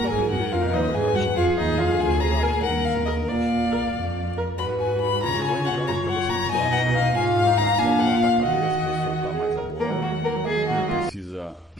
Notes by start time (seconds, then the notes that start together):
Already playing: A#4
0.09 G#2 G#4 A#4 G#5
0.31 F#2 F#4 F#5
0.52 F2 F4 F5
0.73 D#2 D#4 B4 D#5
0.94 G#2 G#4 G#5
1.15 F#2 F#4 F#5
1.36 F2 F4 G#4 F5
1.58 D#2 D#4 D#5
1.78 F2 F4 F5
2.00 D2 G#5
2.21 A#5
2.42 A#4 G#5
2.63 D#2 A#4 F#5
2.85 F5
3.06 A#4 D#5
3.27 A#2 D5 F5
3.72 A#4
3.94 F2
4.38 A#4
4.58 G#2 F#4 B4 B5
4.80 G#5
5.01 B5
5.23 C#3 F4 C#5 A#5
5.44 G#5
5.66 F#5
5.88 F#2 A#5
6.09 F#5
6.30 A#5
6.51 B2 D#4 D#5 G#5
6.72 F#5
6.95 F5
7.15 G#2 F4 F5 G#5
7.37 F5
7.47 D#4
7.58 A#5
7.78 A#2 D4 F5 G#5
8.00 F#5
8.11 F4
8.22 F5
8.44 D#3 F#4 D#5 F#5
9.12 F#4
9.34 G#4
9.57 A#4
9.78 D#3 A#3 A#4 F#5
9.91 F#3
10.02 A#3 F#4
10.13 F#3
10.24 A#3 A#4
10.35 F#3
10.45 D#3 A#3 G#4 D#5
10.56 F#3
10.67 A#3 F#4
10.79 F#3
10.89 A#3 F4
10.99 F#3